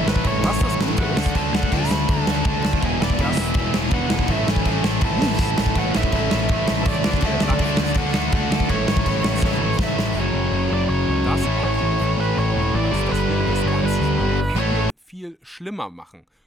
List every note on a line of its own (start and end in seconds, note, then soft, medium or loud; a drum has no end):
0.00 0.42 A2 medium
0.00 0.43 E3 medium
0.00 0.44 A3 loud
0.00 0.43 C#4 loud
0.00 0.41 E4 loud
0.04 0.20 A1 medium
0.04 0.23 A2 medium
0.04 0.23 E3 medium
0.04 0.24 A3 medium
0.04 0.26 B4 medium
0.04 snare loud
0.16 kick medium
0.24 0.39 A1 loud
0.24 0.40 A2 medium
0.24 0.41 E3 loud
0.24 0.42 A3 loud
0.24 0.77 C#5 loud
0.24 kick loud
0.24 crash medium
0.41 0.57 A1 medium
0.41 0.59 A2 medium
0.41 0.59 E3 loud
0.41 0.61 A3 loud
0.41 0.98 C#4 medium
0.41 0.97 E4 medium
0.41 snare loud
0.46 0.96 A2 medium
0.60 0.76 A1 loud
0.60 0.78 A2 loud
0.60 0.78 E3 loud
0.60 0.78 A3 loud
0.60 kick loud
0.60 crash medium
0.79 0.94 A1 medium
0.79 0.97 A2 loud
0.79 0.98 E3 loud
0.79 0.99 A3 medium
0.79 snare loud
0.98 1.13 A1 medium
0.98 1.16 A2 loud
0.98 1.16 E3 loud
0.98 1.16 A3 loud
0.98 1.16 C#4 medium
0.98 1.16 E4 medium
0.98 1.33 F#5 loud
0.98 kick loud
0.98 crash medium
1.16 1.31 D2 medium
1.16 1.34 D3 loud
1.16 1.34 A3 medium
1.16 1.35 D4 loud
1.16 snare loud
1.20 1.73 F#4 loud
1.26 kick medium
1.35 1.50 D2 loud
1.35 1.53 D3 loud
1.35 1.53 A3 loud
1.35 1.54 D4 loud
1.35 1.55 A5 loud
1.35 kick medium
1.35 crash medium
1.53 1.68 D2 medium
1.53 1.70 D3 medium
1.53 1.71 A3 medium
1.53 1.72 D4 loud
1.53 1.73 F#5 loud
1.53 snare loud
1.63 kick medium
1.72 1.87 D2 loud
1.72 1.88 D3 loud
1.72 1.89 A3 loud
1.72 1.90 D4 loud
1.72 2.25 F#4 medium
1.72 2.10 B5 loud
1.72 kick loud
1.72 crash medium
1.90 2.05 D2 medium
1.90 2.07 D3 medium
1.90 2.08 A3 medium
1.90 2.08 D4 medium
1.90 snare loud
2.08 2.24 D2 medium
2.08 2.26 D3 loud
2.08 2.27 A3 loud
2.08 2.27 D4 loud
2.08 2.43 A5 loud
2.08 kick loud
2.08 crash medium
2.26 2.41 D2 medium
2.26 2.46 D3 medium
2.26 2.46 A3 loud
2.26 2.47 D4 loud
2.26 2.62 F#4 medium
2.26 snare loud
2.45 2.60 D2 loud
2.45 2.62 D3 medium
2.45 2.63 A3 loud
2.45 2.63 D4 loud
2.45 2.80 A5 loud
2.45 kick loud
2.45 crash medium
2.63 2.78 D2 medium
2.63 2.81 D3 medium
2.63 2.81 A3 loud
2.63 2.81 D4 loud
2.63 snare loud
2.73 kick medium
2.82 2.97 E1 medium
2.82 2.99 E2 loud
2.82 2.99 B2 loud
2.82 3.01 E3 loud
2.82 3.36 G#3 loud
2.82 3.36 B3 loud
2.82 3.37 E4 loud
2.82 3.03 G#5 loud
2.82 kick medium
2.82 crash medium
3.00 3.15 E1 medium
3.00 3.17 E2 medium
3.00 3.18 B2 medium
3.00 3.19 E3 medium
3.00 3.21 D5 medium
3.00 snare loud
3.10 kick loud
3.18 3.33 E1 loud
3.18 3.36 E2 loud
3.18 3.36 B2 medium
3.18 3.37 E3 loud
3.18 3.75 E5 medium
3.18 kick loud
3.18 crash medium
3.37 3.52 E1 medium
3.37 3.54 E2 medium
3.37 3.55 B2 medium
3.37 3.57 E3 medium
3.37 3.92 G#3 medium
3.37 3.92 B3 medium
3.37 3.95 E4 medium
3.37 snare loud
3.54 3.70 E1 medium
3.54 3.73 E2 medium
3.54 3.74 B2 medium
3.54 3.75 E3 loud
3.54 kick loud
3.54 crash medium
3.74 3.88 E1 medium
3.74 3.91 E2 medium
3.74 3.92 B2 medium
3.74 3.93 E3 medium
3.74 snare loud
3.91 4.06 E1 loud
3.91 4.10 E2 loud
3.91 4.11 B2 medium
3.91 4.11 E3 loud
3.91 4.29 G#3 medium
3.91 4.29 B3 medium
3.91 4.27 F#5 loud
3.91 kick loud
3.91 crash medium
3.95 4.31 E4 medium
4.09 4.24 E1 medium
4.09 4.28 E2 medium
4.09 4.28 B2 medium
4.09 4.30 E3 medium
4.09 snare loud
4.19 kick medium
4.26 4.43 A1 loud
4.26 4.48 A2 loud
4.26 4.44 E3 medium
4.26 4.45 A3 loud
4.26 kick medium
4.26 crash medium
4.30 4.49 E3 loud
4.30 4.49 A3 loud
4.30 4.84 C#4 loud
4.30 4.84 E4 loud
4.30 4.49 E5 loud
4.45 4.62 A1 medium
4.45 4.65 A2 medium
4.45 4.63 E3 medium
4.45 snare loud
4.49 4.66 E3 medium
4.49 4.67 A3 medium
4.49 4.83 G#5 loud
4.56 kick medium
4.65 4.81 A1 medium
4.65 4.83 A2 loud
4.65 4.84 E3 loud
4.65 4.85 A3 loud
4.65 kick loud
4.65 crash medium
4.84 4.98 A1 medium
4.84 5.01 A2 medium
4.84 5.03 E3 medium
4.84 5.04 A3 medium
4.84 5.38 C#4 medium
4.84 5.38 E4 loud
4.84 snare loud
5.01 5.17 A1 medium
5.01 5.20 A2 loud
5.01 5.21 E3 loud
5.01 5.22 A3 loud
5.01 5.38 A5 loud
5.01 kick loud
5.01 crash medium
5.21 5.36 A1 medium
5.21 5.38 A2 medium
5.21 5.39 E3 loud
5.21 5.40 A3 loud
5.21 snare loud
5.39 5.54 A1 loud
5.39 5.56 A2 loud
5.39 5.57 E3 medium
5.39 5.59 A3 loud
5.39 5.76 C#4 loud
5.39 5.76 E4 medium
5.39 5.78 A5 loud
5.39 kick loud
5.39 crash medium
5.58 5.72 A1 medium
5.58 5.75 A2 medium
5.58 5.76 E3 medium
5.58 5.78 A3 loud
5.58 snare loud
5.66 kick medium
5.75 5.90 A1 loud
5.75 5.93 A2 loud
5.75 5.94 E3 loud
5.75 5.95 A3 loud
5.75 6.31 C#4 loud
5.75 6.31 E4 loud
5.75 5.96 F#5 loud
5.75 kick loud
5.75 crash medium
5.94 6.10 A1 medium
5.94 6.12 A2 medium
5.94 6.13 E3 loud
5.94 6.14 A3 medium
5.94 6.87 E5 loud
5.94 snare loud
6.03 kick loud
6.12 6.27 A1 medium
6.12 6.30 A2 loud
6.12 6.31 E3 loud
6.12 6.32 A3 loud
6.12 kick loud
6.12 crash medium
6.31 6.47 A1 medium
6.31 6.48 A2 medium
6.31 6.49 E3 medium
6.31 6.50 A3 loud
6.31 6.86 C#4 medium
6.31 6.86 E4 medium
6.31 snare loud
6.49 6.64 A1 medium
6.49 6.65 A2 loud
6.49 6.66 E3 loud
6.49 6.67 A3 loud
6.49 kick loud
6.49 crash medium
6.66 6.83 A2 loud
6.66 6.84 E3 loud
6.66 6.85 A3 medium
6.66 snare loud
6.70 6.84 A1 medium
6.84 7.01 A1 loud
6.84 7.02 A2 medium
6.84 7.03 E3 loud
6.84 7.04 A3 loud
6.84 7.04 C#4 medium
6.84 7.04 E4 loud
6.84 7.21 D5 medium
6.84 kick loud
6.84 crash medium
7.03 7.20 D2 medium
7.03 7.20 D3 loud
7.03 7.22 A3 loud
7.03 7.21 D4 loud
7.03 7.60 F#4 loud
7.03 snare loud
7.13 kick medium
7.21 7.37 D2 loud
7.21 7.39 D3 loud
7.21 7.40 A3 loud
7.21 7.41 D4 loud
7.21 kick loud
7.21 crash medium
7.26 7.43 E5 loud
7.40 7.56 D2 medium
7.40 7.57 D3 medium
7.40 7.59 A3 medium
7.40 7.58 D4 loud
7.40 7.99 D5 loud
7.40 snare loud
7.50 kick loud
7.58 7.74 D2 medium
7.58 7.76 D3 loud
7.58 7.77 A3 loud
7.58 7.77 D4 loud
7.58 kick loud
7.58 crash medium
7.62 8.12 F#4 loud
7.77 7.93 D2 medium
7.77 7.95 D3 medium
7.77 7.97 A3 loud
7.77 7.96 D4 medium
7.77 snare loud
7.94 8.10 D2 loud
7.94 8.12 D3 medium
7.94 8.13 A3 loud
7.94 8.13 D4 loud
7.94 8.31 F#5 loud
7.94 kick loud
7.94 crash medium
8.13 8.29 D2 medium
8.13 8.31 D3 medium
8.13 8.32 A3 loud
8.13 8.32 D4 medium
8.13 8.49 F#4 medium
8.13 snare loud
8.32 8.47 D2 medium
8.32 8.49 D3 loud
8.32 8.50 A3 loud
8.32 8.50 D4 loud
8.32 8.71 F#5 loud
8.32 kick loud
8.32 crash medium
8.50 8.66 D2 medium
8.50 8.67 D3 medium
8.50 8.68 A3 loud
8.50 8.68 D4 loud
8.50 snare loud
8.60 kick medium
8.68 8.84 A1 loud
8.68 8.86 A2 loud
8.68 8.86 E3 loud
8.68 8.87 A3 loud
8.68 9.23 C#4 loud
8.68 9.22 E4 loud
8.68 9.76 C#5 medium
8.68 kick medium
8.68 crash medium
8.87 9.03 A1 medium
8.87 9.03 A2 medium
8.87 9.05 E3 medium
8.87 9.05 A3 medium
8.87 snare loud
8.97 kick loud
9.05 9.21 A1 medium
9.05 9.23 A2 loud
9.05 9.24 E3 loud
9.05 9.24 A3 loud
9.05 kick loud
9.05 crash medium
9.23 9.38 A1 medium
9.23 9.40 A2 medium
9.23 9.41 E3 medium
9.23 9.41 A3 loud
9.23 9.78 C#4 loud
9.23 9.78 E4 loud
9.23 snare loud
9.41 9.57 A1 medium
9.41 9.58 A2 loud
9.41 9.59 E3 loud
9.41 9.59 A3 loud
9.41 kick loud
9.41 snare medium
9.59 9.75 A1 medium
9.59 9.76 A2 medium
9.59 9.76 E3 medium
9.59 9.77 A3 loud
9.78 9.94 A1 loud
9.78 9.95 A2 loud
9.78 9.96 E3 loud
9.78 9.97 A3 loud
9.78 10.14 C#4 medium
9.78 10.15 E4 loud
9.78 kick loud
9.78 snare loud
9.83 10.16 E5 medium
9.95 10.11 A1 medium
9.95 10.14 A2 medium
9.95 10.15 E3 medium
9.95 10.15 A3 loud
9.95 snare loud
10.12 10.29 F#1 medium
10.12 10.68 F#2 loud
10.12 10.69 C#3 medium
10.12 10.67 F#3 loud
10.12 11.43 C#4 medium
10.12 11.44 F#4 loud
10.17 11.44 F#2 medium
10.17 11.44 A4 loud
10.17 10.70 C#5 medium
10.33 10.48 F#1 medium
10.51 10.66 F#1 medium
10.68 10.86 F#1 medium
10.68 11.44 F#2 medium
10.68 11.42 C#3 medium
10.68 11.42 F#3 medium
10.74 10.89 D5 medium
10.89 11.04 F#1 medium
10.89 11.63 C#5 medium
11.08 11.23 C#2 medium
11.26 11.41 F#1 medium
11.43 11.60 A1 medium
11.43 11.98 A2 medium
11.43 11.99 E3 loud
11.43 11.99 A3 loud
11.43 12.91 C#4 medium
11.43 12.91 E4 loud
11.47 12.92 A4 medium
11.63 11.78 A1 medium
11.63 12.15 C#5 medium
11.82 11.96 A1 medium
11.99 12.15 A1 medium
11.99 12.90 A2 medium
11.99 12.91 E3 medium
11.99 12.92 A3 medium
12.17 12.32 A1 medium
12.17 12.36 B4 medium
12.37 12.51 A1 medium
12.37 12.75 C#5 medium
12.56 12.70 E1 medium
12.74 12.88 A1 loud
12.74 13.09 D5 medium
12.90 13.06 G1 medium
12.90 13.45 G2 loud
12.90 13.46 D3 loud
12.90 13.47 G3 loud
12.90 14.38 D4 loud
12.90 14.38 G4 loud
12.90 14.39 B4 loud
13.12 13.26 G1 medium
13.12 13.68 B4 medium
13.29 13.43 G1 medium
13.47 13.62 G1 medium
13.47 14.38 G2 medium
13.47 14.38 D3 medium
13.47 14.39 G3 medium
13.64 13.79 G1 medium
13.64 13.85 C#5 medium
13.83 13.97 G1 medium
13.83 14.58 B4 medium
14.00 14.15 D2 medium
14.20 14.49 G1 loud
14.54 14.70 A1 medium
14.54 14.90 A2 medium
14.54 14.90 E3 loud
14.54 14.90 A3 loud
14.54 14.90 C#4 loud
14.59 14.90 E4 loud
14.59 14.90 A4 loud
14.59 14.90 C#5 loud
14.73 14.88 A1 medium